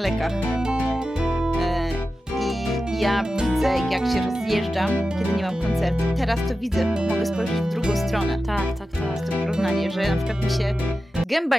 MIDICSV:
0, 0, Header, 1, 6, 480
1, 0, Start_track
1, 0, Key_signature, 1, "minor"
1, 0, Tempo, 370142
1, 67, Time_signature, 3, 2, 24, 8
1, 14573, End_track
2, 0, Start_track
2, 0, Title_t, "Steel-string acoustic guitar"
2, 0, Program_c, 0, 25
2, 65, Note_on_c, 0, 52, 55
2, 69, Note_on_c, 0, 57, 62
2, 71, Note_on_c, 0, 60, 67
2, 74, Note_on_c, 0, 64, 64
2, 74, Note_on_c, 0, 69, 66
2, 339, Note_off_c, 0, 52, 0
2, 341, Note_off_c, 0, 57, 0
2, 342, Note_off_c, 0, 60, 0
2, 344, Note_off_c, 0, 64, 0
2, 344, Note_off_c, 0, 69, 0
2, 547, Note_on_c, 0, 52, 78
2, 549, Note_on_c, 0, 60, 68
2, 552, Note_on_c, 0, 57, 74
2, 558, Note_on_c, 0, 64, 77
2, 562, Note_on_c, 0, 69, 84
2, 692, Note_off_c, 0, 52, 0
2, 693, Note_off_c, 0, 60, 0
2, 694, Note_off_c, 0, 57, 0
2, 697, Note_off_c, 0, 64, 0
2, 699, Note_off_c, 0, 69, 0
2, 1031, Note_on_c, 0, 57, 73
2, 1035, Note_on_c, 0, 52, 79
2, 1037, Note_on_c, 0, 64, 74
2, 1039, Note_on_c, 0, 60, 80
2, 1042, Note_on_c, 0, 69, 73
2, 1175, Note_off_c, 0, 57, 0
2, 1176, Note_off_c, 0, 52, 0
2, 1178, Note_off_c, 0, 60, 0
2, 1178, Note_off_c, 0, 64, 0
2, 1180, Note_off_c, 0, 69, 0
2, 1506, Note_on_c, 0, 52, 64
2, 1507, Note_on_c, 0, 64, 67
2, 1509, Note_on_c, 0, 59, 61
2, 1517, Note_on_c, 0, 71, 70
2, 1519, Note_on_c, 0, 67, 68
2, 1781, Note_off_c, 0, 52, 0
2, 1781, Note_off_c, 0, 64, 0
2, 1782, Note_off_c, 0, 59, 0
2, 1786, Note_off_c, 0, 71, 0
2, 1787, Note_off_c, 0, 67, 0
2, 1990, Note_on_c, 0, 52, 76
2, 1995, Note_on_c, 0, 59, 70
2, 1995, Note_on_c, 0, 64, 68
2, 1997, Note_on_c, 0, 71, 79
2, 2000, Note_on_c, 0, 67, 74
2, 2135, Note_off_c, 0, 52, 0
2, 2137, Note_off_c, 0, 59, 0
2, 2137, Note_off_c, 0, 64, 0
2, 2138, Note_off_c, 0, 71, 0
2, 2139, Note_off_c, 0, 67, 0
2, 2464, Note_on_c, 0, 52, 76
2, 2468, Note_on_c, 0, 59, 79
2, 2473, Note_on_c, 0, 64, 73
2, 2479, Note_on_c, 0, 67, 84
2, 2482, Note_on_c, 0, 71, 83
2, 2612, Note_off_c, 0, 52, 0
2, 2614, Note_off_c, 0, 59, 0
2, 2616, Note_off_c, 0, 64, 0
2, 2619, Note_off_c, 0, 67, 0
2, 2621, Note_off_c, 0, 71, 0
2, 2954, Note_on_c, 0, 48, 57
2, 2957, Note_on_c, 0, 55, 59
2, 2961, Note_on_c, 0, 58, 64
2, 2963, Note_on_c, 0, 64, 67
2, 2966, Note_on_c, 0, 67, 62
2, 3226, Note_off_c, 0, 48, 0
2, 3227, Note_off_c, 0, 55, 0
2, 3229, Note_off_c, 0, 58, 0
2, 3230, Note_off_c, 0, 64, 0
2, 3231, Note_off_c, 0, 67, 0
2, 3435, Note_on_c, 0, 55, 65
2, 3439, Note_on_c, 0, 48, 71
2, 3440, Note_on_c, 0, 58, 74
2, 3448, Note_on_c, 0, 64, 86
2, 3453, Note_on_c, 0, 67, 73
2, 3578, Note_off_c, 0, 55, 0
2, 3580, Note_off_c, 0, 48, 0
2, 3580, Note_off_c, 0, 58, 0
2, 3584, Note_off_c, 0, 64, 0
2, 3587, Note_off_c, 0, 67, 0
2, 3913, Note_on_c, 0, 48, 72
2, 3917, Note_on_c, 0, 55, 74
2, 3920, Note_on_c, 0, 58, 74
2, 3921, Note_on_c, 0, 64, 78
2, 3928, Note_on_c, 0, 67, 85
2, 4057, Note_off_c, 0, 48, 0
2, 4059, Note_off_c, 0, 55, 0
2, 4061, Note_off_c, 0, 58, 0
2, 4061, Note_off_c, 0, 64, 0
2, 4064, Note_off_c, 0, 67, 0
2, 4398, Note_on_c, 0, 47, 62
2, 4401, Note_on_c, 0, 51, 54
2, 4401, Note_on_c, 0, 54, 61
2, 4405, Note_on_c, 0, 59, 68
2, 4409, Note_on_c, 0, 63, 68
2, 4417, Note_on_c, 0, 69, 74
2, 4668, Note_off_c, 0, 47, 0
2, 4669, Note_off_c, 0, 51, 0
2, 4670, Note_off_c, 0, 54, 0
2, 4671, Note_off_c, 0, 59, 0
2, 4674, Note_off_c, 0, 63, 0
2, 4678, Note_off_c, 0, 69, 0
2, 4878, Note_on_c, 0, 47, 81
2, 4879, Note_on_c, 0, 51, 72
2, 4886, Note_on_c, 0, 59, 76
2, 4888, Note_on_c, 0, 63, 83
2, 4888, Note_on_c, 0, 69, 85
2, 4889, Note_on_c, 0, 54, 73
2, 5020, Note_off_c, 0, 47, 0
2, 5020, Note_off_c, 0, 51, 0
2, 5024, Note_off_c, 0, 59, 0
2, 5025, Note_off_c, 0, 54, 0
2, 5025, Note_off_c, 0, 63, 0
2, 5025, Note_off_c, 0, 69, 0
2, 5358, Note_on_c, 0, 47, 75
2, 5359, Note_on_c, 0, 51, 77
2, 5364, Note_on_c, 0, 54, 86
2, 5367, Note_on_c, 0, 63, 79
2, 5368, Note_on_c, 0, 59, 86
2, 5373, Note_on_c, 0, 69, 90
2, 5500, Note_off_c, 0, 47, 0
2, 5500, Note_off_c, 0, 51, 0
2, 5503, Note_off_c, 0, 54, 0
2, 5505, Note_off_c, 0, 59, 0
2, 5505, Note_off_c, 0, 63, 0
2, 5507, Note_off_c, 0, 69, 0
2, 5839, Note_on_c, 0, 52, 62
2, 5843, Note_on_c, 0, 64, 66
2, 5848, Note_on_c, 0, 59, 62
2, 5851, Note_on_c, 0, 67, 65
2, 5854, Note_on_c, 0, 71, 63
2, 6109, Note_off_c, 0, 52, 0
2, 6111, Note_off_c, 0, 64, 0
2, 6113, Note_off_c, 0, 59, 0
2, 6115, Note_off_c, 0, 67, 0
2, 6116, Note_off_c, 0, 71, 0
2, 6316, Note_on_c, 0, 64, 74
2, 6318, Note_on_c, 0, 52, 78
2, 6321, Note_on_c, 0, 67, 79
2, 6322, Note_on_c, 0, 59, 76
2, 6331, Note_on_c, 0, 71, 77
2, 6459, Note_off_c, 0, 64, 0
2, 6460, Note_off_c, 0, 52, 0
2, 6462, Note_off_c, 0, 59, 0
2, 6462, Note_off_c, 0, 67, 0
2, 6467, Note_off_c, 0, 71, 0
2, 6800, Note_on_c, 0, 52, 76
2, 6806, Note_on_c, 0, 59, 76
2, 6808, Note_on_c, 0, 64, 79
2, 6811, Note_on_c, 0, 67, 83
2, 6818, Note_on_c, 0, 71, 88
2, 6941, Note_off_c, 0, 52, 0
2, 6944, Note_off_c, 0, 59, 0
2, 6945, Note_off_c, 0, 64, 0
2, 6947, Note_off_c, 0, 67, 0
2, 6950, Note_off_c, 0, 71, 0
2, 7276, Note_on_c, 0, 52, 63
2, 7278, Note_on_c, 0, 64, 64
2, 7280, Note_on_c, 0, 59, 62
2, 7283, Note_on_c, 0, 67, 68
2, 7291, Note_on_c, 0, 71, 68
2, 7548, Note_off_c, 0, 52, 0
2, 7548, Note_off_c, 0, 64, 0
2, 7550, Note_off_c, 0, 59, 0
2, 7551, Note_off_c, 0, 67, 0
2, 7555, Note_off_c, 0, 71, 0
2, 7761, Note_on_c, 0, 52, 76
2, 7763, Note_on_c, 0, 59, 81
2, 7770, Note_on_c, 0, 64, 72
2, 7771, Note_on_c, 0, 67, 78
2, 7778, Note_on_c, 0, 71, 82
2, 7902, Note_off_c, 0, 52, 0
2, 7903, Note_off_c, 0, 59, 0
2, 7906, Note_off_c, 0, 64, 0
2, 7907, Note_off_c, 0, 67, 0
2, 7910, Note_off_c, 0, 71, 0
2, 8253, Note_on_c, 0, 59, 81
2, 8254, Note_on_c, 0, 52, 69
2, 8254, Note_on_c, 0, 64, 75
2, 8258, Note_on_c, 0, 67, 79
2, 8263, Note_on_c, 0, 71, 79
2, 8388, Note_off_c, 0, 52, 0
2, 8388, Note_off_c, 0, 59, 0
2, 8388, Note_off_c, 0, 64, 0
2, 8390, Note_off_c, 0, 67, 0
2, 8393, Note_off_c, 0, 71, 0
2, 8723, Note_on_c, 0, 52, 63
2, 8726, Note_on_c, 0, 59, 64
2, 8730, Note_on_c, 0, 71, 72
2, 8732, Note_on_c, 0, 64, 70
2, 8735, Note_on_c, 0, 67, 67
2, 8990, Note_off_c, 0, 52, 0
2, 8992, Note_off_c, 0, 59, 0
2, 8994, Note_off_c, 0, 71, 0
2, 8995, Note_off_c, 0, 64, 0
2, 8997, Note_off_c, 0, 67, 0
2, 9191, Note_on_c, 0, 52, 73
2, 9199, Note_on_c, 0, 64, 86
2, 9203, Note_on_c, 0, 67, 85
2, 9204, Note_on_c, 0, 59, 72
2, 9209, Note_on_c, 0, 71, 91
2, 9336, Note_off_c, 0, 52, 0
2, 9340, Note_off_c, 0, 64, 0
2, 9342, Note_off_c, 0, 67, 0
2, 9343, Note_off_c, 0, 59, 0
2, 9346, Note_off_c, 0, 71, 0
2, 9681, Note_on_c, 0, 52, 79
2, 9688, Note_on_c, 0, 59, 80
2, 9690, Note_on_c, 0, 64, 80
2, 9698, Note_on_c, 0, 67, 81
2, 9699, Note_on_c, 0, 71, 79
2, 9821, Note_off_c, 0, 52, 0
2, 9825, Note_off_c, 0, 59, 0
2, 9825, Note_off_c, 0, 64, 0
2, 9829, Note_off_c, 0, 67, 0
2, 9830, Note_off_c, 0, 71, 0
2, 10164, Note_on_c, 0, 52, 65
2, 10165, Note_on_c, 0, 59, 68
2, 10167, Note_on_c, 0, 64, 68
2, 10168, Note_on_c, 0, 67, 71
2, 10173, Note_on_c, 0, 71, 73
2, 10430, Note_off_c, 0, 52, 0
2, 10431, Note_off_c, 0, 59, 0
2, 10432, Note_off_c, 0, 64, 0
2, 10433, Note_off_c, 0, 67, 0
2, 10435, Note_off_c, 0, 71, 0
2, 10643, Note_on_c, 0, 52, 73
2, 10643, Note_on_c, 0, 59, 82
2, 10651, Note_on_c, 0, 64, 84
2, 10653, Note_on_c, 0, 67, 88
2, 10656, Note_on_c, 0, 71, 92
2, 10782, Note_off_c, 0, 52, 0
2, 10782, Note_off_c, 0, 59, 0
2, 10785, Note_off_c, 0, 64, 0
2, 10787, Note_off_c, 0, 67, 0
2, 10788, Note_off_c, 0, 71, 0
2, 11116, Note_on_c, 0, 52, 76
2, 11124, Note_on_c, 0, 59, 78
2, 11126, Note_on_c, 0, 64, 82
2, 11131, Note_on_c, 0, 67, 83
2, 11134, Note_on_c, 0, 71, 92
2, 11258, Note_off_c, 0, 52, 0
2, 11262, Note_off_c, 0, 59, 0
2, 11262, Note_off_c, 0, 64, 0
2, 11265, Note_off_c, 0, 67, 0
2, 11267, Note_off_c, 0, 71, 0
2, 11599, Note_on_c, 0, 52, 68
2, 11603, Note_on_c, 0, 59, 67
2, 11603, Note_on_c, 0, 64, 69
2, 11608, Note_on_c, 0, 71, 69
2, 11612, Note_on_c, 0, 67, 75
2, 11867, Note_off_c, 0, 52, 0
2, 11869, Note_off_c, 0, 59, 0
2, 11869, Note_off_c, 0, 64, 0
2, 11872, Note_off_c, 0, 71, 0
2, 11873, Note_off_c, 0, 67, 0
2, 12069, Note_on_c, 0, 52, 88
2, 12074, Note_on_c, 0, 59, 76
2, 12078, Note_on_c, 0, 64, 78
2, 12078, Note_on_c, 0, 67, 92
2, 12080, Note_on_c, 0, 71, 88
2, 12213, Note_off_c, 0, 52, 0
2, 12216, Note_off_c, 0, 59, 0
2, 12218, Note_off_c, 0, 64, 0
2, 12218, Note_off_c, 0, 67, 0
2, 12219, Note_off_c, 0, 71, 0
2, 12548, Note_on_c, 0, 52, 82
2, 12552, Note_on_c, 0, 59, 79
2, 12553, Note_on_c, 0, 67, 86
2, 12554, Note_on_c, 0, 64, 81
2, 12563, Note_on_c, 0, 71, 89
2, 12693, Note_off_c, 0, 52, 0
2, 12695, Note_off_c, 0, 59, 0
2, 12695, Note_off_c, 0, 67, 0
2, 12696, Note_off_c, 0, 64, 0
2, 12700, Note_off_c, 0, 71, 0
2, 13025, Note_on_c, 0, 52, 61
2, 13032, Note_on_c, 0, 59, 68
2, 13035, Note_on_c, 0, 67, 70
2, 13037, Note_on_c, 0, 64, 71
2, 13038, Note_on_c, 0, 71, 70
2, 13299, Note_off_c, 0, 52, 0
2, 13302, Note_off_c, 0, 59, 0
2, 13304, Note_off_c, 0, 67, 0
2, 13305, Note_off_c, 0, 64, 0
2, 13305, Note_off_c, 0, 71, 0
2, 13507, Note_on_c, 0, 52, 69
2, 13507, Note_on_c, 0, 59, 72
2, 13516, Note_on_c, 0, 64, 82
2, 13517, Note_on_c, 0, 67, 88
2, 13520, Note_on_c, 0, 71, 88
2, 13652, Note_off_c, 0, 52, 0
2, 13652, Note_off_c, 0, 59, 0
2, 13656, Note_off_c, 0, 64, 0
2, 13656, Note_off_c, 0, 67, 0
2, 13658, Note_off_c, 0, 71, 0
2, 13993, Note_on_c, 0, 52, 82
2, 13995, Note_on_c, 0, 59, 76
2, 14001, Note_on_c, 0, 64, 82
2, 14003, Note_on_c, 0, 67, 83
2, 14005, Note_on_c, 0, 71, 85
2, 14134, Note_off_c, 0, 52, 0
2, 14135, Note_off_c, 0, 59, 0
2, 14138, Note_off_c, 0, 64, 0
2, 14139, Note_off_c, 0, 67, 0
2, 14140, Note_off_c, 0, 71, 0
2, 14470, Note_on_c, 0, 52, 67
2, 14470, Note_on_c, 0, 57, 68
2, 14475, Note_on_c, 0, 64, 65
2, 14476, Note_on_c, 0, 60, 63
2, 14476, Note_on_c, 0, 69, 69
2, 14573, Note_off_c, 0, 52, 0
2, 14573, Note_off_c, 0, 57, 0
2, 14573, Note_off_c, 0, 60, 0
2, 14573, Note_off_c, 0, 64, 0
2, 14573, Note_off_c, 0, 69, 0
2, 14573, End_track
3, 0, Start_track
3, 0, Title_t, "Steel-string acoustic guitar"
3, 0, Program_c, 1, 25
3, 67, Note_on_c, 1, 64, 67
3, 147, Note_off_c, 1, 64, 0
3, 381, Note_on_c, 1, 64, 64
3, 536, Note_off_c, 1, 64, 0
3, 552, Note_on_c, 1, 64, 73
3, 836, Note_off_c, 1, 64, 0
3, 841, Note_on_c, 1, 69, 80
3, 1290, Note_off_c, 1, 69, 0
3, 1316, Note_on_c, 1, 71, 70
3, 1489, Note_off_c, 1, 71, 0
3, 1504, Note_on_c, 1, 71, 73
3, 2468, Note_off_c, 1, 71, 0
3, 2940, Note_on_c, 1, 67, 69
3, 3222, Note_off_c, 1, 67, 0
3, 3240, Note_on_c, 1, 67, 69
3, 3716, Note_off_c, 1, 67, 0
3, 3716, Note_on_c, 1, 64, 73
3, 4198, Note_off_c, 1, 64, 0
3, 4213, Note_on_c, 1, 64, 66
3, 4385, Note_off_c, 1, 64, 0
3, 4385, Note_on_c, 1, 71, 73
3, 4682, Note_off_c, 1, 71, 0
3, 4687, Note_on_c, 1, 69, 71
3, 5135, Note_off_c, 1, 69, 0
3, 5157, Note_on_c, 1, 66, 75
3, 5610, Note_off_c, 1, 66, 0
3, 5641, Note_on_c, 1, 66, 68
3, 5823, Note_off_c, 1, 66, 0
3, 5829, Note_on_c, 1, 64, 65
3, 5909, Note_off_c, 1, 64, 0
3, 6139, Note_on_c, 1, 64, 67
3, 6581, Note_off_c, 1, 64, 0
3, 6623, Note_on_c, 1, 62, 66
3, 6788, Note_off_c, 1, 62, 0
3, 6806, Note_on_c, 1, 59, 64
3, 7077, Note_off_c, 1, 59, 0
3, 7119, Note_on_c, 1, 59, 58
3, 8545, Note_off_c, 1, 59, 0
3, 8716, Note_on_c, 1, 64, 74
3, 8991, Note_off_c, 1, 64, 0
3, 9028, Note_on_c, 1, 64, 76
3, 9502, Note_off_c, 1, 64, 0
3, 9502, Note_on_c, 1, 62, 70
3, 9674, Note_off_c, 1, 62, 0
3, 9679, Note_on_c, 1, 59, 66
3, 10162, Note_off_c, 1, 59, 0
3, 10162, Note_on_c, 1, 64, 64
3, 10636, Note_off_c, 1, 64, 0
3, 11605, Note_on_c, 1, 59, 69
3, 11865, Note_off_c, 1, 59, 0
3, 11881, Note_on_c, 1, 59, 70
3, 12361, Note_on_c, 1, 64, 79
3, 12363, Note_off_c, 1, 59, 0
3, 12809, Note_off_c, 1, 64, 0
3, 12836, Note_on_c, 1, 62, 64
3, 13008, Note_off_c, 1, 62, 0
3, 13014, Note_on_c, 1, 59, 72
3, 13096, Note_off_c, 1, 59, 0
3, 13310, Note_on_c, 1, 55, 67
3, 14225, Note_off_c, 1, 55, 0
3, 14459, Note_on_c, 1, 60, 76
3, 14540, Note_off_c, 1, 60, 0
3, 14573, End_track
4, 0, Start_track
4, 0, Title_t, "Steel-string acoustic guitar"
4, 0, Program_c, 2, 25
4, 4409, Note_on_c, 2, 57, 62
4, 4414, Note_on_c, 2, 66, 67
4, 4673, Note_off_c, 2, 57, 0
4, 4676, Note_off_c, 2, 66, 0
4, 4876, Note_on_c, 2, 57, 78
4, 4882, Note_on_c, 2, 66, 83
4, 5019, Note_off_c, 2, 57, 0
4, 5022, Note_off_c, 2, 66, 0
4, 5366, Note_on_c, 2, 57, 75
4, 5369, Note_on_c, 2, 66, 80
4, 5504, Note_off_c, 2, 57, 0
4, 5505, Note_off_c, 2, 66, 0
4, 14573, End_track
5, 0, Start_track
5, 0, Title_t, "Bass clarinet"
5, 0, Program_c, 3, 71
5, 97, Note_on_c, 3, 57, 77
5, 224, Note_off_c, 3, 57, 0
5, 372, Note_on_c, 3, 55, 77
5, 570, Note_on_c, 3, 59, 85
5, 590, Note_off_c, 3, 55, 0
5, 857, Note_off_c, 3, 59, 0
5, 870, Note_on_c, 3, 60, 93
5, 1306, Note_off_c, 3, 60, 0
5, 1349, Note_on_c, 3, 62, 86
5, 1538, Note_on_c, 3, 64, 90
5, 1557, Note_off_c, 3, 62, 0
5, 2485, Note_off_c, 3, 64, 0
5, 2967, Note_on_c, 3, 60, 82
5, 3269, Note_on_c, 3, 58, 83
5, 3289, Note_off_c, 3, 60, 0
5, 3768, Note_on_c, 3, 57, 94
5, 3788, Note_off_c, 3, 58, 0
5, 4242, Note_on_c, 3, 55, 82
5, 4261, Note_off_c, 3, 57, 0
5, 4422, Note_on_c, 3, 63, 89
5, 4441, Note_off_c, 3, 55, 0
5, 4704, Note_off_c, 3, 63, 0
5, 4715, Note_on_c, 3, 60, 91
5, 5150, Note_off_c, 3, 60, 0
5, 5191, Note_on_c, 3, 59, 97
5, 5704, Note_on_c, 3, 57, 84
5, 5724, Note_off_c, 3, 59, 0
5, 5848, Note_off_c, 3, 57, 0
5, 5856, Note_on_c, 3, 57, 82
5, 5985, Note_off_c, 3, 57, 0
5, 6183, Note_on_c, 3, 55, 86
5, 6605, Note_off_c, 3, 55, 0
5, 6659, Note_on_c, 3, 54, 80
5, 6807, Note_off_c, 3, 54, 0
5, 6831, Note_on_c, 3, 54, 75
5, 7143, Note_on_c, 3, 52, 80
5, 7162, Note_off_c, 3, 54, 0
5, 8557, Note_off_c, 3, 52, 0
5, 8740, Note_on_c, 3, 57, 94
5, 9017, Note_on_c, 3, 55, 93
5, 9036, Note_off_c, 3, 57, 0
5, 9516, Note_on_c, 3, 54, 86
5, 9535, Note_off_c, 3, 55, 0
5, 9686, Note_off_c, 3, 54, 0
5, 9709, Note_on_c, 3, 52, 78
5, 10193, Note_on_c, 3, 55, 76
5, 10213, Note_off_c, 3, 52, 0
5, 10652, Note_off_c, 3, 55, 0
5, 11619, Note_on_c, 3, 50, 81
5, 11912, Note_on_c, 3, 52, 83
5, 11931, Note_off_c, 3, 50, 0
5, 12379, Note_off_c, 3, 52, 0
5, 12412, Note_on_c, 3, 55, 96
5, 12836, Note_off_c, 3, 55, 0
5, 12874, Note_on_c, 3, 54, 79
5, 13031, Note_off_c, 3, 54, 0
5, 13051, Note_on_c, 3, 52, 78
5, 13179, Note_off_c, 3, 52, 0
5, 13344, Note_on_c, 3, 47, 89
5, 14241, Note_off_c, 3, 47, 0
5, 14475, Note_on_c, 3, 52, 86
5, 14573, Note_off_c, 3, 52, 0
5, 14573, End_track
6, 0, Start_track
6, 0, Title_t, "Upright bass"
6, 0, Program_c, 4, 32
6, 51, Note_on_c, 4, 33, 78
6, 1211, Note_off_c, 4, 33, 0
6, 1496, Note_on_c, 4, 28, 75
6, 2655, Note_off_c, 4, 28, 0
6, 2940, Note_on_c, 4, 36, 75
6, 4097, Note_off_c, 4, 36, 0
6, 4386, Note_on_c, 4, 35, 79
6, 4773, Note_off_c, 4, 35, 0
6, 4859, Note_on_c, 4, 36, 72
6, 5273, Note_off_c, 4, 36, 0
6, 5344, Note_on_c, 4, 39, 73
6, 5756, Note_off_c, 4, 39, 0
6, 5827, Note_on_c, 4, 40, 81
6, 6982, Note_off_c, 4, 40, 0
6, 7271, Note_on_c, 4, 35, 68
6, 8424, Note_off_c, 4, 35, 0
6, 8709, Note_on_c, 4, 40, 83
6, 9862, Note_off_c, 4, 40, 0
6, 10143, Note_on_c, 4, 35, 77
6, 11297, Note_off_c, 4, 35, 0
6, 11581, Note_on_c, 4, 40, 82
6, 12735, Note_off_c, 4, 40, 0
6, 13013, Note_on_c, 4, 35, 72
6, 14170, Note_off_c, 4, 35, 0
6, 14448, Note_on_c, 4, 33, 78
6, 14573, Note_off_c, 4, 33, 0
6, 14573, End_track
0, 0, End_of_file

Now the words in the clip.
lekach. E, I ja widzę, jak się rozjeżdżam, kiedy nie mam koncerty. Teraz to widzę, bo mogę spojrzeć w drugą stronę. Tak, tak, tak. Jest to porównanie, że na przykład mi się gęba